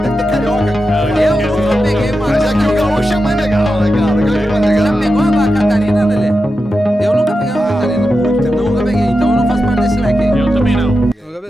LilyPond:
<<
  \new Staff \with { instrumentName = "Soft synth lead" } { \time 4/4 \key gis \dorian \tempo 4 = 108 eis''4 fis''8 eis''8 dis''8 cis''8 b'8. r16 | dis''4 fis''8 eis''8 dis''8 cis''8 b'8. r16 | dis''4 eis''4 dis''4. r8 | dis''4 eis''8 dis''8 cis''8 b'8 ais'8. r16 |
eis''4 fis''8 eis''8 dis''8 cis''8 b'8. r16 | }
  \new Staff \with { instrumentName = "Analog synth pad" } { \time 4/4 \key gis \dorian << { dis'1~ | dis'1~ | dis'1 | b1~ |
b1 | } \\ { gis1~ | gis1~ | gis1~ | gis1~ |
gis1 | } >> }
  \new Staff \with { instrumentName = "Synth arpeggio sound" } { \clef bass \time 4/4 \key gis \dorian b,16 dis'16 cis16 dis'16 gis,16 gis16 gis,16 b,16 dis'16 cis16 dis'16 gis,16 gis16 gis,16 b,16 dis'16 | cis16 dis'16 gis,16 gis16 gis,16 b,16 dis'16 cis16 dis'16 gis,16 gis16 gis,16 b,16 dis'16 cis16 dis'16 | gis,16 gis16 gis,16 b,16 dis'16 cis16 dis'16 gis,16 gis16 gis,16 gis,16 gis,16 b,16 gis,16 cis16 b,16 | gis,16 gis16 gis,16 b,16 dis'16 cis16 dis'16 gis,16 gis16 gis,16 b,16 dis'16 cis16 dis'16 gis,16 gis16 |
gis,16 b,16 dis'16 cis16 dis'16 gis,16 gis16 gis,16 b,16 dis'16 cis16 dis'16 gis,16 gis16 gis,16 b,16 | }
  \new Staff \with { instrumentName = "Analog synth bass" } { \clef bass \time 4/4 \key gis \dorian gis,,1~ | gis,,1~ | gis,,1 | gis,,1~ |
gis,,1 | }
>>